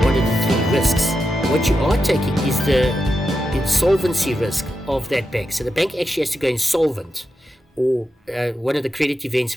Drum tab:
HH |x-x-x-x-x-x-x-x-|x-x-x-x-x-x-x-x-|x-x-x-x-x-x-x-x-|x-x-x-x-x-x-x-x-|
SD |----o-------o---|----o-------o---|----o-------oo--|----------------|
BD |o------oo-----o-|o------oo-o---o-|o------oo-o---o-|o------oo-o---o-|

HH |x-x-x-x-x-x-x-x-|
SD |----------------|
BD |o------oo-----o-|